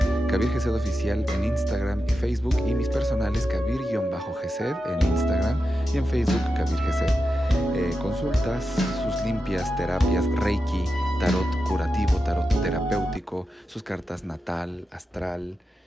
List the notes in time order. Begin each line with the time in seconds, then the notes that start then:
Already playing: D5
0.00 C#2 B3 D4 F4, kick, closed hi-hat
0.06 G4
0.13 G#4
0.42 closed hi-hat
0.85 closed hi-hat
1.22 C#5
1.27 cross-stick, closed hi-hat
1.32 D5
1.67 B1, closed hi-hat
2.08 C2, kick, closed hi-hat
2.50 B1 C#4 D#4, kick, closed hi-hat
2.54 F#4 A4 C#5
2.92 closed hi-hat
3.35 kick, closed hi-hat
4.20 A5
4.61 D#5 F#5
4.98 G#3 B3 C#4 E4, kick, closed hi-hat
5.02 C#2 C#3 B3 C#4 E4 G4 E5
5.11 G#4
5.42 closed hi-hat
5.87 closed hi-hat
6.27 F#5, snare, closed hi-hat
6.66 closed hi-hat
6.71 E5
7.08 kick, closed hi-hat
7.49 F#1 F#3 B3 C#4 E4 G#4 B4, kick, closed hi-hat
7.54 G#4 C#5
7.91 closed hi-hat
8.30 D#5, kick
8.36 E5, closed hi-hat
8.77 snare, closed hi-hat
9.16 closed hi-hat
9.58 G#5, closed hi-hat
10.00 C#2 C#3 G#3 B3 D4 F4 B5, kick, closed hi-hat
10.04 F4 G#4
10.41 closed hi-hat
10.86 B5, closed hi-hat
11.26 snare, closed hi-hat
11.66 G#5, closed hi-hat
12.08 F5, kick, closed hi-hat
12.50 F#1 F#3 A3 C#4 E4 G#4 F#5, kick, closed hi-hat
12.56 G#4
12.92 closed hi-hat